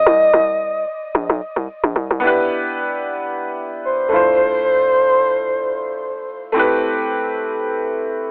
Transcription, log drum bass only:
0.06 0.32 C2 loud
0.33 0.85 C2 loud
1.15 1.29 A#1 loud
1.30 1.41 B1 loud
1.56 1.68 C2 medium
1.84 1.95 A#1 loud
1.96 2.10 C2 medium
2.11 2.22 C2 loud

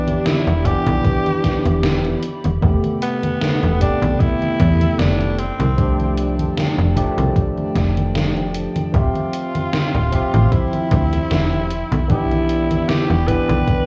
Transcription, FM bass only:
0.00 0.18 B1 loud
0.47 0.75 E1 medium
0.87 1.00 B1 medium
1.65 2.15 E1 medium
2.45 2.58 E1 medium
2.63 2.78 E1 loud
3.63 3.91 E1 medium
4.02 4.15 B1 medium
4.60 4.89 E2 loud
4.99 5.51 F1 medium
5.59 6.49 C2 loud
6.78 7.06 F1 medium
7.18 7.31 C2 medium
7.75 8.67 F1 medium
8.94 9.10 D1 loud
9.94 10.22 D1 medium
10.34 10.47 A1 medium
10.91 11.21 D2 loud
11.31 11.83 E1 medium
11.92 12.81 B1 loud
13.10 13.38 E1 medium
13.49 13.63 B1 medium

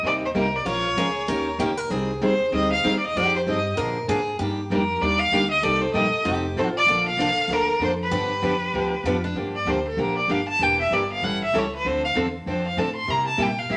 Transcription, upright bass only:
0.03 0.34 D#2 medium
0.35 0.65 C2 medium
0.66 0.96 A#1 medium
0.97 1.27 C#2 medium
1.28 1.58 D#2 medium
1.59 1.89 C#2 medium
1.90 2.21 C2 medium
2.21 2.51 D#2 medium
2.52 2.83 D2 medium
2.84 3.14 D#2 medium
3.15 3.45 F2 medium
3.46 3.76 G2 medium
3.78 4.07 A#2 medium
4.08 4.38 G#2 medium
4.39 4.69 G2 medium
4.70 5.00 F2 medium
5.01 5.31 D#2 medium
5.32 5.62 D2 medium
5.63 5.93 C2 medium
5.94 6.11 A#1 medium
6.13 muted upright bass stroke soft
6.25 6.55 F1 medium
6.56 6.86 A1 medium
6.86 7.17 A#1 medium
7.17 7.35 C2 medium
7.36 muted upright bass stroke soft
7.48 7.79 D2 medium
7.79 8.10 F2 medium
8.11 8.41 G2 medium
8.42 8.72 F2 medium
8.74 9.03 D2 medium
9.04 9.34 F2 medium
9.35 9.65 G2 medium
9.65 9.96 D2 medium
9.97 10.27 A#1 medium
10.28 10.59 G1 medium
10.59 10.90 E1 medium
10.91 11.21 G1 medium
11.22 11.52 A1 medium
11.53 11.83 C#2 medium
11.85 12.14 D2 medium
12.16 12.45 E2 medium
12.46 12.76 F2 medium
12.77 13.07 A2 medium
13.08 13.37 C3 medium
13.38 13.68 A#2 medium
13.70 13.77 A2 medium

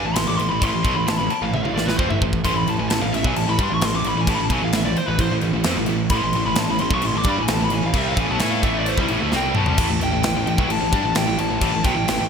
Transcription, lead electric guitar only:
0.06 0.15 A5 medium
0.15 0.27 C6 medium
0.27 0.37 D6 loud
0.37 0.48 C6 loud
0.48 0.63 B5 loud
0.63 0.95 C6 loud
0.95 1.07 B5 medium
1.07 1.18 A5 medium
1.17 1.29 B5 loud
1.30 1.41 A5 medium
1.42 1.53 F5 medium
1.53 1.63 E5 medium
1.63 1.74 F5 medium
1.74 1.86 D5 medium
1.86 1.97 B4 medium
1.97 2.09 C5 medium
2.10 2.17 E5 medium
2.45 2.56 C6 medium
2.56 2.67 B5 medium
2.70 2.80 A5 medium
2.80 2.89 G#5 medium
2.89 3.01 A5 loud
3.02 3.13 F5 medium
3.15 3.25 E5 medium
3.27 3.37 G#5 medium
3.37 3.49 A5 medium
3.49 3.59 B5 medium
3.63 3.72 C6 medium
3.74 3.83 C#6 loud
3.85 3.95 C6 loud
3.96 4.06 D6 loud
4.08 4.17 B5 loud
4.21 4.29 G#5 medium
4.30 4.36 A5 medium
4.35 4.44 B5 loud
4.44 4.51 A5 medium
4.52 4.62 G#5 loud
4.64 4.76 F5 medium
4.76 4.84 E5 medium
4.85 4.96 D5 medium
4.98 5.07 C5 medium
5.07 5.19 B4 medium
5.21 5.34 C5 medium
6.10 6.43 C6 medium
6.46 6.57 B5 medium
6.59 6.69 A5 loud
6.71 6.80 B5 medium
6.80 6.94 C6 loud
6.94 7.04 C#6 loud
7.07 7.16 C6 medium
7.18 7.27 D6 loud
7.30 7.42 B5 medium
7.42 7.54 G#5 medium
7.54 7.63 A5 loud
7.64 7.74 B5 loud
7.75 7.84 G#5 loud
7.86 7.98 F5 medium
7.98 8.07 E5 loud
8.09 8.19 F5 medium
8.20 8.30 G#5 loud
8.31 8.41 A5 loud
8.41 8.52 G#5 medium
8.51 8.63 F5 medium
8.65 8.75 E5 medium
8.79 8.88 D5 medium
8.88 8.99 C5 medium
9.01 9.07 E4 medium
9.36 9.57 G5 medium
9.56 9.98 A5 loud
10.03 10.45 G5 loud
10.49 10.71 G5 loud
10.71 11.17 A5 loud
11.17 11.39 G5 medium
11.40 11.82 A5 loud
11.85 12.28 G5 loud

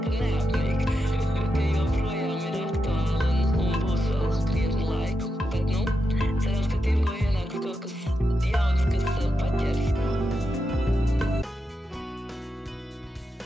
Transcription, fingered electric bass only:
0.20 0.50 G1 medium
0.54 1.51 G1 loud
1.54 1.84 D2 medium
1.87 2.04 G1 medium
2.87 3.17 G1 medium
3.21 3.51 C2 medium
3.54 3.84 G1 medium
3.87 5.18 G1 medium
5.54 5.84 G1 medium
5.87 6.87 G1 medium
6.87 7.04 D2 medium
7.21 7.38 G1 medium
8.21 8.50 A#1 medium
8.54 8.84 C2 medium
8.87 9.17 G1 medium
9.21 10.51 G1 medium
10.87 11.17 A#1 medium
11.20 11.43 G1 medium

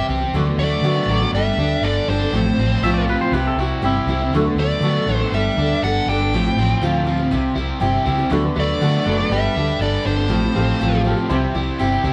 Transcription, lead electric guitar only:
0.59 1.30 D5 medium
1.35 1.86 E5 loud
1.83 2.09 D5 medium
2.10 3.05 C5 medium
4.59 5.15 D5 medium
5.15 5.36 C5 medium
5.34 5.83 E5 medium
5.84 6.09 F#5 medium
6.09 7.04 G5 medium
8.60 9.35 D5 medium
9.33 9.78 E5 medium
9.82 10.04 D5 medium
10.07 11.02 C5 medium

